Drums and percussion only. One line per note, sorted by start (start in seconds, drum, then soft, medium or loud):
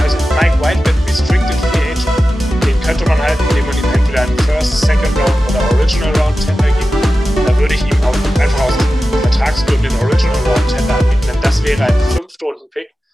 0.08 closed hi-hat soft
0.19 open hi-hat loud
0.41 kick loud
0.41 closed hi-hat medium
0.41 ride medium
0.53 closed hi-hat soft
0.64 open hi-hat loud
0.75 closed hi-hat soft
0.86 kick loud
0.86 snare loud
0.86 closed hi-hat medium
0.86 ride medium
0.97 closed hi-hat soft
1.08 open hi-hat loud
1.19 closed hi-hat soft
1.30 kick loud
1.30 closed hi-hat medium
1.30 ride medium
1.41 closed hi-hat soft
1.52 open hi-hat loud
1.63 closed hi-hat soft
1.74 kick loud
1.74 snare loud
1.74 closed hi-hat medium
1.74 ride medium
1.85 closed hi-hat soft
1.96 open hi-hat loud
2.07 closed hi-hat soft
2.18 kick loud
2.18 closed hi-hat medium
2.18 ride medium
2.29 closed hi-hat soft
2.40 open hi-hat loud
2.51 closed hi-hat soft
2.62 kick loud
2.62 snare loud
2.62 closed hi-hat medium
2.62 ride medium
2.73 closed hi-hat soft
2.84 open hi-hat loud
2.95 closed hi-hat soft
3.06 kick loud
3.06 closed hi-hat medium
3.06 ride medium
3.17 closed hi-hat soft
3.28 open hi-hat loud
3.39 closed hi-hat soft
3.50 kick loud
3.50 snare loud
3.50 closed hi-hat medium
3.50 ride medium
3.61 closed hi-hat soft
3.72 open hi-hat loud
3.84 closed hi-hat soft
3.94 kick loud
3.94 closed hi-hat medium
3.94 ride medium
4.06 closed hi-hat soft
4.17 open hi-hat loud
4.28 closed hi-hat soft
4.39 kick loud
4.39 snare loud
4.39 closed hi-hat medium
4.39 ride medium
4.50 closed hi-hat soft
4.61 open hi-hat loud
4.72 closed hi-hat soft
4.83 kick loud
4.83 closed hi-hat medium
4.83 ride medium
4.94 closed hi-hat soft
5.05 open hi-hat loud
5.16 closed hi-hat soft
5.27 kick loud
5.27 snare loud
5.27 closed hi-hat medium
5.27 ride medium
5.38 closed hi-hat soft
5.49 open hi-hat loud
5.60 closed hi-hat soft
5.71 kick loud
5.71 closed hi-hat medium
5.71 ride medium
5.82 closed hi-hat soft
5.93 open hi-hat loud
6.04 closed hi-hat soft
6.15 kick loud
6.15 snare loud
6.15 closed hi-hat medium
6.15 ride medium
6.26 closed hi-hat soft
6.37 open hi-hat loud
6.48 closed hi-hat soft
6.59 kick loud
6.59 closed hi-hat medium
6.59 ride medium
6.70 closed hi-hat soft
6.81 open hi-hat loud
6.92 closed hi-hat soft
7.03 kick loud
7.03 snare loud
7.03 closed hi-hat medium
7.03 ride medium
7.14 closed hi-hat soft
7.25 open hi-hat loud
7.36 closed hi-hat soft
7.47 kick loud
7.47 closed hi-hat medium
7.47 ride medium
7.59 closed hi-hat soft
7.69 open hi-hat loud
7.81 closed hi-hat soft
7.91 kick loud
7.91 snare medium
7.91 closed hi-hat medium
7.91 ride medium
8.03 snare medium
8.03 closed hi-hat soft
8.14 snare medium
8.14 open hi-hat loud
8.25 snare medium
8.36 kick loud
8.36 closed hi-hat medium
8.36 crash medium
8.36 ride medium
8.47 closed hi-hat soft
8.58 open hi-hat loud
8.69 closed hi-hat soft
8.80 kick loud
8.80 snare loud
8.80 closed hi-hat medium
8.80 ride medium
8.91 closed hi-hat soft
9.02 open hi-hat loud
9.13 closed hi-hat soft
9.24 kick loud
9.24 closed hi-hat medium
9.24 ride medium
9.35 closed hi-hat soft
9.46 open hi-hat loud
9.57 closed hi-hat soft
9.68 kick loud
9.68 snare loud
9.68 closed hi-hat medium
9.68 ride medium
9.79 closed hi-hat soft
9.90 open hi-hat loud
10.01 closed hi-hat soft
10.12 kick loud
10.12 closed hi-hat medium
10.12 ride medium
10.23 closed hi-hat soft
10.34 open hi-hat loud
10.45 closed hi-hat soft
10.56 kick loud
10.56 snare loud
10.56 closed hi-hat medium
10.56 ride medium
10.67 closed hi-hat soft
10.78 open hi-hat loud
10.89 closed hi-hat soft
11.00 kick loud
11.00 closed hi-hat medium
11.00 ride medium
11.11 closed hi-hat soft
11.22 open hi-hat loud
11.34 closed hi-hat soft
11.44 kick loud
11.44 snare loud
11.44 closed hi-hat medium
11.44 ride medium
11.56 closed hi-hat soft
11.67 open hi-hat loud
11.78 closed hi-hat soft
11.89 kick loud
11.89 closed hi-hat medium
11.89 ride medium
12.00 closed hi-hat soft
12.11 open hi-hat loud